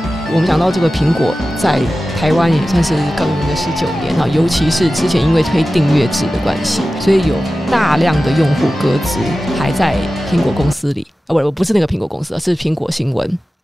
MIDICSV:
0, 0, Header, 1, 5, 480
1, 0, Start_track
1, 0, Key_signature, 1, "major"
1, 0, Tempo, 449438
1, 38, Time_signature, 4, 2, 24, 8
1, 11460, End_track
2, 0, Start_track
2, 0, Title_t, "Lead electric guitar"
2, 0, Program_c, 0, 29
2, 0, Note_on_c, 0, 76, 98
2, 265, Note_off_c, 0, 76, 0
2, 275, Note_on_c, 0, 81, 101
2, 510, Note_off_c, 0, 81, 0
2, 511, Note_on_c, 0, 74, 91
2, 743, Note_on_c, 0, 78, 87
2, 748, Note_off_c, 0, 74, 0
2, 1916, Note_off_c, 0, 78, 0
2, 2681, Note_on_c, 0, 67, 80
2, 2684, Note_on_c, 0, 76, 77
2, 2913, Note_off_c, 0, 76, 0
2, 2921, Note_off_c, 0, 67, 0
2, 2932, Note_on_c, 0, 65, 85
2, 2943, Note_on_c, 0, 74, 92
2, 3151, Note_off_c, 0, 65, 0
2, 3162, Note_off_c, 0, 74, 0
2, 3172, Note_on_c, 0, 62, 73
2, 3184, Note_on_c, 0, 71, 81
2, 3390, Note_off_c, 0, 62, 0
2, 3405, Note_off_c, 0, 71, 0
2, 3417, Note_on_c, 0, 69, 92
2, 4340, Note_off_c, 0, 69, 0
2, 4849, Note_on_c, 0, 79, 108
2, 5155, Note_off_c, 0, 79, 0
2, 5158, Note_on_c, 0, 77, 101
2, 5312, Note_off_c, 0, 77, 0
2, 5316, Note_on_c, 0, 74, 83
2, 5473, Note_off_c, 0, 74, 0
2, 5490, Note_on_c, 0, 73, 85
2, 5637, Note_off_c, 0, 73, 0
2, 5637, Note_on_c, 0, 72, 89
2, 5814, Note_off_c, 0, 72, 0
2, 5814, Note_on_c, 0, 70, 84
2, 5959, Note_on_c, 0, 65, 83
2, 5962, Note_off_c, 0, 70, 0
2, 6110, Note_on_c, 0, 62, 80
2, 6114, Note_off_c, 0, 65, 0
2, 6246, Note_off_c, 0, 62, 0
2, 6258, Note_on_c, 0, 62, 108
2, 7199, Note_off_c, 0, 62, 0
2, 8701, Note_on_c, 0, 79, 117
2, 8996, Note_off_c, 0, 79, 0
2, 9009, Note_on_c, 0, 79, 88
2, 9159, Note_off_c, 0, 79, 0
2, 9179, Note_on_c, 0, 74, 92
2, 9324, Note_off_c, 0, 74, 0
2, 9340, Note_on_c, 0, 72, 89
2, 9476, Note_off_c, 0, 72, 0
2, 9489, Note_on_c, 0, 72, 89
2, 9668, Note_off_c, 0, 72, 0
2, 9668, Note_on_c, 0, 70, 90
2, 9809, Note_off_c, 0, 70, 0
2, 9846, Note_on_c, 0, 65, 88
2, 9996, Note_off_c, 0, 65, 0
2, 9996, Note_on_c, 0, 62, 93
2, 10118, Note_off_c, 0, 62, 0
2, 10131, Note_on_c, 0, 62, 105
2, 11056, Note_off_c, 0, 62, 0
2, 11460, End_track
3, 0, Start_track
3, 0, Title_t, "Distorted electric guitar"
3, 0, Program_c, 1, 30
3, 31, Note_on_c, 1, 50, 99
3, 36, Note_on_c, 1, 57, 94
3, 51, Note_on_c, 1, 62, 110
3, 262, Note_off_c, 1, 50, 0
3, 275, Note_on_c, 1, 50, 91
3, 279, Note_off_c, 1, 57, 0
3, 292, Note_on_c, 1, 57, 100
3, 293, Note_off_c, 1, 62, 0
3, 305, Note_on_c, 1, 62, 104
3, 508, Note_off_c, 1, 50, 0
3, 516, Note_off_c, 1, 57, 0
3, 520, Note_off_c, 1, 62, 0
3, 521, Note_on_c, 1, 50, 93
3, 529, Note_on_c, 1, 57, 86
3, 533, Note_on_c, 1, 62, 86
3, 748, Note_off_c, 1, 50, 0
3, 755, Note_off_c, 1, 57, 0
3, 761, Note_on_c, 1, 50, 84
3, 767, Note_off_c, 1, 62, 0
3, 767, Note_on_c, 1, 57, 87
3, 780, Note_on_c, 1, 62, 99
3, 989, Note_off_c, 1, 50, 0
3, 1001, Note_off_c, 1, 57, 0
3, 1002, Note_on_c, 1, 50, 90
3, 1004, Note_off_c, 1, 62, 0
3, 1014, Note_on_c, 1, 57, 104
3, 1017, Note_on_c, 1, 62, 106
3, 1221, Note_off_c, 1, 50, 0
3, 1223, Note_off_c, 1, 57, 0
3, 1234, Note_on_c, 1, 50, 94
3, 1235, Note_off_c, 1, 62, 0
3, 1235, Note_on_c, 1, 57, 92
3, 1247, Note_on_c, 1, 62, 98
3, 1461, Note_off_c, 1, 50, 0
3, 1470, Note_off_c, 1, 57, 0
3, 1474, Note_on_c, 1, 50, 91
3, 1483, Note_on_c, 1, 57, 98
3, 1484, Note_off_c, 1, 62, 0
3, 1497, Note_on_c, 1, 62, 106
3, 1703, Note_off_c, 1, 50, 0
3, 1716, Note_on_c, 1, 50, 88
3, 1721, Note_off_c, 1, 57, 0
3, 1721, Note_off_c, 1, 62, 0
3, 1734, Note_on_c, 1, 57, 84
3, 1734, Note_on_c, 1, 62, 106
3, 1944, Note_off_c, 1, 50, 0
3, 1952, Note_on_c, 1, 43, 91
3, 1953, Note_off_c, 1, 57, 0
3, 1953, Note_off_c, 1, 62, 0
3, 1960, Note_on_c, 1, 50, 116
3, 1975, Note_on_c, 1, 55, 104
3, 2424, Note_off_c, 1, 43, 0
3, 2436, Note_on_c, 1, 43, 95
3, 2437, Note_off_c, 1, 50, 0
3, 2440, Note_off_c, 1, 55, 0
3, 2450, Note_on_c, 1, 50, 88
3, 2453, Note_on_c, 1, 55, 100
3, 2654, Note_off_c, 1, 43, 0
3, 2662, Note_off_c, 1, 50, 0
3, 2666, Note_on_c, 1, 43, 75
3, 2675, Note_on_c, 1, 50, 85
3, 2676, Note_off_c, 1, 55, 0
3, 2689, Note_on_c, 1, 55, 92
3, 2901, Note_off_c, 1, 43, 0
3, 2911, Note_off_c, 1, 50, 0
3, 2914, Note_on_c, 1, 43, 89
3, 2921, Note_off_c, 1, 55, 0
3, 2923, Note_on_c, 1, 50, 100
3, 2934, Note_on_c, 1, 55, 116
3, 3372, Note_off_c, 1, 43, 0
3, 3381, Note_off_c, 1, 50, 0
3, 3385, Note_on_c, 1, 43, 107
3, 3389, Note_off_c, 1, 55, 0
3, 3394, Note_on_c, 1, 50, 106
3, 3402, Note_on_c, 1, 55, 107
3, 3618, Note_off_c, 1, 43, 0
3, 3623, Note_off_c, 1, 50, 0
3, 3626, Note_on_c, 1, 41, 102
3, 3627, Note_off_c, 1, 55, 0
3, 3634, Note_on_c, 1, 48, 101
3, 3645, Note_on_c, 1, 53, 114
3, 3839, Note_off_c, 1, 41, 0
3, 3852, Note_on_c, 1, 41, 91
3, 3855, Note_off_c, 1, 48, 0
3, 3867, Note_off_c, 1, 53, 0
3, 3867, Note_on_c, 1, 48, 96
3, 3880, Note_on_c, 1, 53, 106
3, 4319, Note_off_c, 1, 41, 0
3, 4332, Note_on_c, 1, 41, 81
3, 4334, Note_off_c, 1, 48, 0
3, 4337, Note_off_c, 1, 53, 0
3, 4347, Note_on_c, 1, 48, 95
3, 4349, Note_on_c, 1, 53, 99
3, 4578, Note_off_c, 1, 41, 0
3, 4587, Note_off_c, 1, 48, 0
3, 4589, Note_off_c, 1, 53, 0
3, 4591, Note_on_c, 1, 41, 92
3, 4600, Note_on_c, 1, 48, 88
3, 4601, Note_on_c, 1, 53, 102
3, 4817, Note_off_c, 1, 41, 0
3, 4828, Note_off_c, 1, 48, 0
3, 4829, Note_on_c, 1, 41, 88
3, 4834, Note_off_c, 1, 53, 0
3, 4841, Note_on_c, 1, 48, 106
3, 4847, Note_on_c, 1, 53, 109
3, 5302, Note_off_c, 1, 41, 0
3, 5315, Note_on_c, 1, 41, 102
3, 5316, Note_off_c, 1, 48, 0
3, 5323, Note_off_c, 1, 53, 0
3, 5329, Note_on_c, 1, 48, 102
3, 5335, Note_on_c, 1, 53, 105
3, 5543, Note_off_c, 1, 41, 0
3, 5550, Note_off_c, 1, 48, 0
3, 5553, Note_off_c, 1, 53, 0
3, 5562, Note_on_c, 1, 50, 99
3, 5576, Note_on_c, 1, 57, 100
3, 5579, Note_on_c, 1, 62, 117
3, 5783, Note_off_c, 1, 50, 0
3, 5796, Note_on_c, 1, 50, 97
3, 5804, Note_off_c, 1, 57, 0
3, 5808, Note_off_c, 1, 62, 0
3, 5817, Note_on_c, 1, 57, 109
3, 5821, Note_on_c, 1, 62, 103
3, 6266, Note_off_c, 1, 50, 0
3, 6279, Note_off_c, 1, 57, 0
3, 6279, Note_on_c, 1, 50, 92
3, 6290, Note_off_c, 1, 62, 0
3, 6292, Note_on_c, 1, 57, 87
3, 6303, Note_on_c, 1, 62, 92
3, 6498, Note_off_c, 1, 50, 0
3, 6511, Note_off_c, 1, 57, 0
3, 6511, Note_on_c, 1, 50, 83
3, 6521, Note_off_c, 1, 62, 0
3, 6524, Note_on_c, 1, 57, 87
3, 6534, Note_on_c, 1, 62, 104
3, 6722, Note_off_c, 1, 50, 0
3, 6735, Note_on_c, 1, 50, 102
3, 6737, Note_off_c, 1, 57, 0
3, 6743, Note_off_c, 1, 62, 0
3, 6750, Note_on_c, 1, 57, 103
3, 6756, Note_on_c, 1, 62, 104
3, 7208, Note_off_c, 1, 50, 0
3, 7221, Note_on_c, 1, 50, 94
3, 7225, Note_off_c, 1, 62, 0
3, 7228, Note_off_c, 1, 57, 0
3, 7237, Note_on_c, 1, 62, 107
3, 7241, Note_on_c, 1, 57, 106
3, 7454, Note_off_c, 1, 50, 0
3, 7466, Note_off_c, 1, 57, 0
3, 7467, Note_on_c, 1, 50, 86
3, 7472, Note_off_c, 1, 62, 0
3, 7478, Note_on_c, 1, 57, 96
3, 7484, Note_on_c, 1, 62, 102
3, 7695, Note_off_c, 1, 50, 0
3, 7699, Note_on_c, 1, 48, 92
3, 7704, Note_off_c, 1, 57, 0
3, 7707, Note_off_c, 1, 62, 0
3, 7714, Note_on_c, 1, 55, 104
3, 7719, Note_on_c, 1, 60, 124
3, 8187, Note_off_c, 1, 48, 0
3, 8199, Note_on_c, 1, 48, 79
3, 8200, Note_off_c, 1, 55, 0
3, 8204, Note_off_c, 1, 60, 0
3, 8204, Note_on_c, 1, 55, 89
3, 8217, Note_on_c, 1, 60, 104
3, 8417, Note_off_c, 1, 48, 0
3, 8430, Note_on_c, 1, 48, 82
3, 8437, Note_off_c, 1, 55, 0
3, 8443, Note_off_c, 1, 60, 0
3, 8450, Note_on_c, 1, 55, 97
3, 8456, Note_on_c, 1, 60, 98
3, 8680, Note_off_c, 1, 48, 0
3, 8684, Note_off_c, 1, 55, 0
3, 8693, Note_on_c, 1, 48, 92
3, 8697, Note_on_c, 1, 55, 93
3, 8699, Note_off_c, 1, 60, 0
3, 8712, Note_on_c, 1, 60, 105
3, 9151, Note_off_c, 1, 48, 0
3, 9164, Note_on_c, 1, 48, 92
3, 9169, Note_off_c, 1, 55, 0
3, 9170, Note_off_c, 1, 60, 0
3, 9182, Note_on_c, 1, 55, 99
3, 9183, Note_on_c, 1, 60, 116
3, 9375, Note_off_c, 1, 48, 0
3, 9388, Note_on_c, 1, 48, 93
3, 9391, Note_off_c, 1, 55, 0
3, 9402, Note_off_c, 1, 60, 0
3, 9404, Note_on_c, 1, 55, 93
3, 9415, Note_on_c, 1, 60, 97
3, 9618, Note_off_c, 1, 48, 0
3, 9626, Note_off_c, 1, 55, 0
3, 9632, Note_off_c, 1, 60, 0
3, 9646, Note_on_c, 1, 43, 92
3, 9656, Note_on_c, 1, 50, 93
3, 9666, Note_on_c, 1, 55, 102
3, 10113, Note_off_c, 1, 43, 0
3, 10123, Note_off_c, 1, 50, 0
3, 10126, Note_on_c, 1, 43, 94
3, 10128, Note_off_c, 1, 55, 0
3, 10136, Note_on_c, 1, 50, 92
3, 10140, Note_on_c, 1, 55, 98
3, 10346, Note_off_c, 1, 43, 0
3, 10355, Note_off_c, 1, 50, 0
3, 10358, Note_on_c, 1, 43, 82
3, 10368, Note_on_c, 1, 50, 95
3, 10369, Note_off_c, 1, 55, 0
3, 10382, Note_on_c, 1, 55, 80
3, 10579, Note_off_c, 1, 43, 0
3, 10588, Note_off_c, 1, 50, 0
3, 10591, Note_on_c, 1, 43, 86
3, 10597, Note_off_c, 1, 55, 0
3, 10601, Note_on_c, 1, 50, 99
3, 10610, Note_on_c, 1, 55, 105
3, 11071, Note_off_c, 1, 43, 0
3, 11075, Note_off_c, 1, 50, 0
3, 11084, Note_on_c, 1, 43, 92
3, 11087, Note_off_c, 1, 55, 0
3, 11088, Note_on_c, 1, 50, 97
3, 11100, Note_on_c, 1, 55, 105
3, 11307, Note_off_c, 1, 43, 0
3, 11309, Note_off_c, 1, 50, 0
3, 11315, Note_off_c, 1, 55, 0
3, 11329, Note_on_c, 1, 41, 104
3, 11334, Note_on_c, 1, 48, 117
3, 11341, Note_on_c, 1, 53, 117
3, 11460, Note_off_c, 1, 41, 0
3, 11460, Note_off_c, 1, 48, 0
3, 11460, Note_off_c, 1, 53, 0
3, 11460, End_track
4, 0, Start_track
4, 0, Title_t, "Picked electric bass"
4, 0, Program_c, 2, 34
4, 44, Note_on_c, 2, 38, 89
4, 226, Note_off_c, 2, 38, 0
4, 284, Note_on_c, 2, 45, 95
4, 467, Note_off_c, 2, 45, 0
4, 530, Note_on_c, 2, 48, 91
4, 895, Note_off_c, 2, 48, 0
4, 1011, Note_on_c, 2, 47, 86
4, 1376, Note_off_c, 2, 47, 0
4, 1492, Note_on_c, 2, 45, 101
4, 1857, Note_off_c, 2, 45, 0
4, 1979, Note_on_c, 2, 31, 99
4, 2200, Note_off_c, 2, 31, 0
4, 2213, Note_on_c, 2, 35, 99
4, 2436, Note_off_c, 2, 35, 0
4, 2457, Note_on_c, 2, 35, 84
4, 2907, Note_off_c, 2, 35, 0
4, 2937, Note_on_c, 2, 36, 88
4, 3388, Note_off_c, 2, 36, 0
4, 3406, Note_on_c, 2, 30, 101
4, 3633, Note_off_c, 2, 30, 0
4, 3650, Note_on_c, 2, 29, 96
4, 3874, Note_off_c, 2, 29, 0
4, 3881, Note_on_c, 2, 29, 94
4, 4110, Note_off_c, 2, 29, 0
4, 4129, Note_on_c, 2, 33, 92
4, 4354, Note_off_c, 2, 33, 0
4, 4363, Note_on_c, 2, 33, 93
4, 4820, Note_off_c, 2, 33, 0
4, 4855, Note_on_c, 2, 33, 77
4, 5306, Note_off_c, 2, 33, 0
4, 5329, Note_on_c, 2, 37, 102
4, 5567, Note_off_c, 2, 37, 0
4, 5567, Note_on_c, 2, 38, 100
4, 5792, Note_off_c, 2, 38, 0
4, 5820, Note_on_c, 2, 38, 90
4, 6040, Note_off_c, 2, 38, 0
4, 6053, Note_on_c, 2, 42, 93
4, 6275, Note_off_c, 2, 42, 0
4, 6281, Note_on_c, 2, 42, 95
4, 6738, Note_off_c, 2, 42, 0
4, 6770, Note_on_c, 2, 43, 85
4, 7222, Note_off_c, 2, 43, 0
4, 7251, Note_on_c, 2, 45, 99
4, 7474, Note_off_c, 2, 45, 0
4, 7485, Note_on_c, 2, 35, 107
4, 7711, Note_off_c, 2, 35, 0
4, 7730, Note_on_c, 2, 36, 82
4, 7953, Note_off_c, 2, 36, 0
4, 7969, Note_on_c, 2, 40, 95
4, 8193, Note_off_c, 2, 40, 0
4, 8206, Note_on_c, 2, 40, 94
4, 8660, Note_off_c, 2, 40, 0
4, 8691, Note_on_c, 2, 40, 90
4, 9143, Note_off_c, 2, 40, 0
4, 9171, Note_on_c, 2, 43, 95
4, 9394, Note_off_c, 2, 43, 0
4, 9405, Note_on_c, 2, 43, 91
4, 9630, Note_off_c, 2, 43, 0
4, 9652, Note_on_c, 2, 31, 88
4, 9870, Note_off_c, 2, 31, 0
4, 9877, Note_on_c, 2, 35, 93
4, 10106, Note_off_c, 2, 35, 0
4, 10117, Note_on_c, 2, 35, 89
4, 10575, Note_off_c, 2, 35, 0
4, 10607, Note_on_c, 2, 36, 92
4, 11061, Note_off_c, 2, 36, 0
4, 11089, Note_on_c, 2, 28, 100
4, 11313, Note_off_c, 2, 28, 0
4, 11329, Note_on_c, 2, 29, 101
4, 11460, Note_off_c, 2, 29, 0
4, 11460, End_track
5, 0, Start_track
5, 0, Title_t, "Drums"
5, 43, Note_on_c, 9, 36, 123
5, 43, Note_on_c, 9, 46, 60
5, 149, Note_off_c, 9, 46, 0
5, 150, Note_off_c, 9, 36, 0
5, 520, Note_on_c, 9, 38, 110
5, 521, Note_on_c, 9, 46, 67
5, 526, Note_on_c, 9, 36, 121
5, 626, Note_off_c, 9, 38, 0
5, 628, Note_off_c, 9, 46, 0
5, 632, Note_off_c, 9, 36, 0
5, 1001, Note_on_c, 9, 46, 69
5, 1006, Note_on_c, 9, 36, 121
5, 1108, Note_off_c, 9, 46, 0
5, 1113, Note_off_c, 9, 36, 0
5, 1489, Note_on_c, 9, 38, 69
5, 1492, Note_on_c, 9, 36, 115
5, 1596, Note_off_c, 9, 38, 0
5, 1598, Note_off_c, 9, 36, 0
5, 1731, Note_on_c, 9, 38, 85
5, 1838, Note_off_c, 9, 38, 0
5, 1857, Note_on_c, 9, 38, 94
5, 1964, Note_off_c, 9, 38, 0
5, 1976, Note_on_c, 9, 36, 105
5, 1977, Note_on_c, 9, 49, 118
5, 2082, Note_off_c, 9, 36, 0
5, 2084, Note_off_c, 9, 49, 0
5, 2232, Note_on_c, 9, 51, 95
5, 2339, Note_off_c, 9, 51, 0
5, 2459, Note_on_c, 9, 38, 120
5, 2460, Note_on_c, 9, 51, 109
5, 2565, Note_off_c, 9, 38, 0
5, 2567, Note_off_c, 9, 51, 0
5, 2701, Note_on_c, 9, 51, 72
5, 2808, Note_off_c, 9, 51, 0
5, 2933, Note_on_c, 9, 36, 116
5, 2938, Note_on_c, 9, 51, 127
5, 3040, Note_off_c, 9, 36, 0
5, 3045, Note_off_c, 9, 51, 0
5, 3172, Note_on_c, 9, 51, 79
5, 3279, Note_off_c, 9, 51, 0
5, 3408, Note_on_c, 9, 38, 104
5, 3409, Note_on_c, 9, 51, 113
5, 3515, Note_off_c, 9, 38, 0
5, 3516, Note_off_c, 9, 51, 0
5, 3650, Note_on_c, 9, 36, 101
5, 3653, Note_on_c, 9, 57, 101
5, 3757, Note_off_c, 9, 36, 0
5, 3759, Note_off_c, 9, 57, 0
5, 4127, Note_on_c, 9, 51, 86
5, 4234, Note_off_c, 9, 51, 0
5, 4377, Note_on_c, 9, 38, 123
5, 4378, Note_on_c, 9, 51, 106
5, 4484, Note_off_c, 9, 38, 0
5, 4485, Note_off_c, 9, 51, 0
5, 4623, Note_on_c, 9, 51, 75
5, 4729, Note_off_c, 9, 51, 0
5, 4850, Note_on_c, 9, 36, 127
5, 4859, Note_on_c, 9, 51, 110
5, 4957, Note_off_c, 9, 36, 0
5, 4966, Note_off_c, 9, 51, 0
5, 5095, Note_on_c, 9, 51, 83
5, 5202, Note_off_c, 9, 51, 0
5, 5323, Note_on_c, 9, 38, 122
5, 5324, Note_on_c, 9, 51, 110
5, 5430, Note_off_c, 9, 38, 0
5, 5431, Note_off_c, 9, 51, 0
5, 5563, Note_on_c, 9, 36, 100
5, 5565, Note_on_c, 9, 51, 72
5, 5670, Note_off_c, 9, 36, 0
5, 5672, Note_off_c, 9, 51, 0
5, 5802, Note_on_c, 9, 51, 107
5, 5909, Note_off_c, 9, 51, 0
5, 6046, Note_on_c, 9, 51, 90
5, 6153, Note_off_c, 9, 51, 0
5, 6284, Note_on_c, 9, 38, 119
5, 6285, Note_on_c, 9, 51, 115
5, 6390, Note_off_c, 9, 38, 0
5, 6392, Note_off_c, 9, 51, 0
5, 6526, Note_on_c, 9, 51, 81
5, 6633, Note_off_c, 9, 51, 0
5, 6766, Note_on_c, 9, 36, 126
5, 6770, Note_on_c, 9, 51, 115
5, 6873, Note_off_c, 9, 36, 0
5, 6877, Note_off_c, 9, 51, 0
5, 7007, Note_on_c, 9, 51, 80
5, 7114, Note_off_c, 9, 51, 0
5, 7242, Note_on_c, 9, 38, 124
5, 7243, Note_on_c, 9, 51, 110
5, 7349, Note_off_c, 9, 38, 0
5, 7350, Note_off_c, 9, 51, 0
5, 7480, Note_on_c, 9, 51, 80
5, 7587, Note_off_c, 9, 51, 0
5, 7719, Note_on_c, 9, 51, 120
5, 7725, Note_on_c, 9, 36, 121
5, 7826, Note_off_c, 9, 51, 0
5, 7832, Note_off_c, 9, 36, 0
5, 7961, Note_on_c, 9, 51, 85
5, 8068, Note_off_c, 9, 51, 0
5, 8198, Note_on_c, 9, 38, 124
5, 8199, Note_on_c, 9, 51, 115
5, 8304, Note_off_c, 9, 38, 0
5, 8305, Note_off_c, 9, 51, 0
5, 8447, Note_on_c, 9, 51, 73
5, 8554, Note_off_c, 9, 51, 0
5, 8684, Note_on_c, 9, 51, 114
5, 8686, Note_on_c, 9, 36, 114
5, 8791, Note_off_c, 9, 51, 0
5, 8792, Note_off_c, 9, 36, 0
5, 8924, Note_on_c, 9, 51, 85
5, 9031, Note_off_c, 9, 51, 0
5, 9160, Note_on_c, 9, 38, 106
5, 9161, Note_on_c, 9, 51, 111
5, 9267, Note_off_c, 9, 38, 0
5, 9268, Note_off_c, 9, 51, 0
5, 9404, Note_on_c, 9, 51, 72
5, 9511, Note_off_c, 9, 51, 0
5, 9647, Note_on_c, 9, 36, 109
5, 9649, Note_on_c, 9, 57, 107
5, 9754, Note_off_c, 9, 36, 0
5, 9756, Note_off_c, 9, 57, 0
5, 9886, Note_on_c, 9, 51, 95
5, 9993, Note_off_c, 9, 51, 0
5, 10117, Note_on_c, 9, 38, 127
5, 10118, Note_on_c, 9, 51, 102
5, 10224, Note_off_c, 9, 38, 0
5, 10225, Note_off_c, 9, 51, 0
5, 10358, Note_on_c, 9, 51, 66
5, 10465, Note_off_c, 9, 51, 0
5, 10605, Note_on_c, 9, 36, 126
5, 10610, Note_on_c, 9, 51, 112
5, 10712, Note_off_c, 9, 36, 0
5, 10717, Note_off_c, 9, 51, 0
5, 10848, Note_on_c, 9, 51, 90
5, 10955, Note_off_c, 9, 51, 0
5, 11084, Note_on_c, 9, 38, 122
5, 11085, Note_on_c, 9, 51, 109
5, 11191, Note_off_c, 9, 38, 0
5, 11192, Note_off_c, 9, 51, 0
5, 11324, Note_on_c, 9, 36, 103
5, 11326, Note_on_c, 9, 51, 82
5, 11431, Note_off_c, 9, 36, 0
5, 11433, Note_off_c, 9, 51, 0
5, 11460, End_track
0, 0, End_of_file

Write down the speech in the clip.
我们讲到这个苹果在台湾也算是耕耘了十九年啊，尤其是之前因为推订阅制的关系，所以有大量的用户个资还在苹果公司里啊，不，不是那个苹果公司，而是苹果新闻。